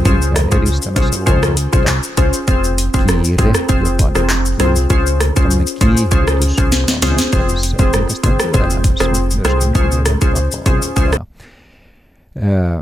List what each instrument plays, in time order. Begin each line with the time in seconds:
0.05 analog synth bass C#2, synth pluck C#4 F4 G#4 C5, kick, shaker
0.22 shaker
0.36 cross-stick, closed hi-hat, shaker
0.51 analog synth bass C#2, synth pluck C#4 F4 G#4 C5, kick, shaker
0.66 shaker
0.82 shaker
0.96 analog synth bass C2, synth pluck C#4 F4 G#4 C5, kick, closed hi-hat, shaker
1.12 shaker
1.26 analog synth bass C#2, synth pluck C#4 F4 G#4 C5, kick, shaker
1.43 cross-stick, shaker
1.57 closed hi-hat, shaker
1.73 analog synth bass C2, synth pluck C#4 F4 G#4 C5, kick, shaker
1.87 clap, shaker
2.03 shaker
2.17 analog synth bass C#2, synth pluck C#4 F4 G#4 C5, kick, closed hi-hat, shaker
2.33 shaker
2.47 analog synth bass F1, synth pluck C4 F4 G#4 C5, kick, shaker
2.64 shaker
2.78 closed hi-hat, shaker
2.94 analog synth bass F1, synth pluck C4 F4 G#4 C5, kick, shaker
3.08 cross-stick, shaker
3.24 shaker
3.38 analog synth bass G1, synth pluck C4 F4 G#4 C5, kick, closed hi-hat, shaker
3.55 cross-stick, shaker
3.69 analog synth bass F1, synth pluck C4 F4 G#4 C5, kick, shaker
3.85 shaker
3.99 kick, closed hi-hat, shaker
4.15 analog synth bass F1, synth pluck C4 F4 G#4 C5, cross-stick, shaker
4.29 clap, shaker
4.46 shaker
4.60 analog synth bass C2, synth pluck C4 F4 G#4 C5, cross-stick, closed hi-hat, shaker
4.76 shaker
4.90 analog synth bass C#2, synth pluck C#4 F4 G#4 C5, kick, shaker
5.06 shaker
5.20 cross-stick, closed hi-hat, shaker
5.36 analog synth bass C#2, synth pluck C#4 F4 G#4 C5, kick, shaker
5.51 shaker
5.67 shaker
5.81 analog synth bass C2, synth pluck C#4 F4 G#4 C5, kick, closed hi-hat, shaker
5.97 shaker
6.11 analog synth bass C#2, synth pluck C#4 F4 G#4 C5, kick, shaker
6.28 cross-stick, shaker
6.42 closed hi-hat, shaker
6.58 analog synth bass C2, synth pluck C#4 F4 G#4 C5, kick, shaker
6.72 snare, shaker
6.88 snare, shaker
7.02 analog synth bass C#2, synth pluck C#4 F4 G#4 C5, snare, closed hi-hat, shaker
7.18 snare, shaker
7.32 analog synth bass F1, synth pluck C4 F4 G#4 C5, kick, shaker
7.49 shaker
7.63 closed hi-hat, shaker
7.79 analog synth bass F1, synth pluck C4 F4 G#4 C5, kick, shaker
7.93 cross-stick, shaker
8.09 shaker
8.23 analog synth bass G1, synth pluck C4 F4 G#4 C5, kick, closed hi-hat, shaker
8.40 cross-stick, shaker
8.54 analog synth bass F1, synth pluck C4 F4 G#4 C5, kick, shaker
8.70 shaker
8.84 kick, closed hi-hat, shaker
9.00 analog synth bass F1, synth pluck C4 F4 G#4 C5, cross-stick, shaker
9.15 shaker
9.31 shaker
9.45 analog synth bass C2, synth pluck C4 F4 G#4 C5, cross-stick, closed hi-hat, shaker
9.61 shaker
9.75 analog synth bass C#2, synth pluck C#4 F4 G#4 C5, kick, shaker
9.91 shaker
10.06 cross-stick, closed hi-hat, shaker
10.21 analog synth bass C#2, synth pluck C#4 F4 G#4 C5, kick, shaker
10.36 shaker
10.52 shaker
10.66 analog synth bass C2, synth pluck C#4 F4 G#4 C5, kick, closed hi-hat, shaker
10.82 shaker
10.96 analog synth bass C#2, synth pluck C#4 F4 G#4 C5, kick, shaker
11.13 cross-stick, shaker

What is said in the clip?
niinkään edistämässä luovuutta. Kiire, jopa niin kuin kiih, kiihdytys, joka on nähtävissä, ei pelkästään työelämässä, mutta myöskin niin kuin meidän vapaa-aikana.